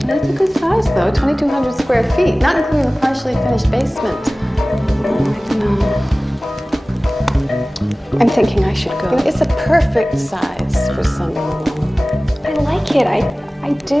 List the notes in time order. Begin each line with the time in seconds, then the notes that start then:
0.09 E4 B4 D#5
0.23 C#3, muted clean electric guitar stroke, open hi-hat
0.39 muted clean electric guitar stroke
0.55 snare, clap, closed hi-hat
0.70 C#2, muted clean electric guitar stroke
0.85 B1 E4 B4 D#5, kick, closed hi-hat
1.01 C2, muted clean electric guitar stroke
1.17 C#2, kick, closed hi-hat
1.48 E4 B4 D#5, open hi-hat
1.63 muted fingered electric bass stroke, closed hi-hat
1.78 muted fingered electric bass stroke, snare, clap, closed hi-hat
1.94 B1, muted clean electric guitar stroke, closed hi-hat
2.10 E4 B4 D#5, kick, closed hi-hat
2.26 C#2, muted clean electric guitar stroke
2.41 muted clean electric guitar stroke, kick, closed hi-hat
2.56 E4 B4 D#5, muted fingered electric bass stroke
2.72 G#1, muted clean electric guitar stroke, open hi-hat
2.88 muted clean electric guitar stroke
3.02 snare, clap, closed hi-hat
3.19 muted clean electric guitar stroke
3.33 B1 E4 B4 D#5, closed hi-hat
3.50 C2, muted clean electric guitar stroke
3.65 C#2, kick, closed hi-hat
3.96 E4 B4 D#5, open hi-hat
4.11 muted fingered electric bass stroke, closed hi-hat
4.26 muted fingered electric bass stroke, snare, clap, closed hi-hat
4.42 B1, muted clean electric guitar stroke
4.57 E4 B4 D#5, kick, closed hi-hat
4.72 C#2, muted clean electric guitar stroke
4.88 C#2, muted clean electric guitar stroke, kick, closed hi-hat
5.04 E4 B4 D#5
5.19 C#3, muted clean electric guitar stroke, open hi-hat
5.36 muted clean electric guitar stroke
5.50 snare, clap, closed hi-hat
5.65 C#2, muted clean electric guitar stroke
5.80 B1 E4 B4 D#5, kick, closed hi-hat
5.96 C2, muted clean electric guitar stroke
6.11 C#2, kick, closed hi-hat
6.42 E4 B4 D#5, open hi-hat
6.57 muted fingered electric bass stroke, closed hi-hat
6.73 muted fingered electric bass stroke, snare, clap, closed hi-hat
6.88 B1, muted clean electric guitar stroke, closed hi-hat
7.04 E4 B4 D#5, kick, open hi-hat
7.19 C#2, muted clean electric guitar stroke
7.34 C#3, muted clean electric guitar stroke, kick
7.49 B2 E4 B4 D#5
7.65 muted clean electric guitar stroke
7.81 G#2, muted clean electric guitar stroke
8.12 C#3, muted clean electric guitar stroke
8.27 E4 B4 D#5, snare
8.42 C2, muted clean electric guitar stroke, snare
8.57 C#2, kick, splash
8.88 E4 B4 D#5, open hi-hat
9.04 muted fingered electric bass stroke, closed hi-hat
9.18 muted fingered electric bass stroke, snare, clap, closed hi-hat
9.34 B1, muted clean electric guitar stroke, closed hi-hat
9.49 E4 B4 D#5, kick, closed hi-hat
9.65 C#2, muted clean electric guitar stroke
9.80 C#2, muted clean electric guitar stroke, kick, closed hi-hat
9.96 E4 B4 D#5
10.11 C#3, muted clean electric guitar stroke, open hi-hat
10.28 muted clean electric guitar stroke
10.42 snare, clap, closed hi-hat
10.59 C#2, muted clean electric guitar stroke
10.72 B1 E4 B4 D#5, kick, closed hi-hat
10.89 C2, muted clean electric guitar stroke
11.04 C#2, kick, closed hi-hat
11.35 E4 B4 D#5, open hi-hat
11.51 muted fingered electric bass stroke, closed hi-hat
11.66 muted fingered electric bass stroke, snare, clap, closed hi-hat
11.82 B1, muted clean electric guitar stroke, closed hi-hat
11.97 E4 B4 D#5, kick, closed hi-hat
12.13 C#2, muted clean electric guitar stroke
12.28 muted clean electric guitar stroke, kick, closed hi-hat
12.44 E4 B4 D#5, muted fingered electric bass stroke
12.59 G#1, muted clean electric guitar stroke, open hi-hat
12.76 muted clean electric guitar stroke
12.89 snare, clap, closed hi-hat
13.07 muted clean electric guitar stroke
13.20 B1 E4 B4 D#5, closed hi-hat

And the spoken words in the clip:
Well, it's a good size, though 2,200 square feet, not including the partially finished basement. Oh, I don't know. I'm thinking I should You know, go. it's a perfect size for someone alone. I like it. I I do.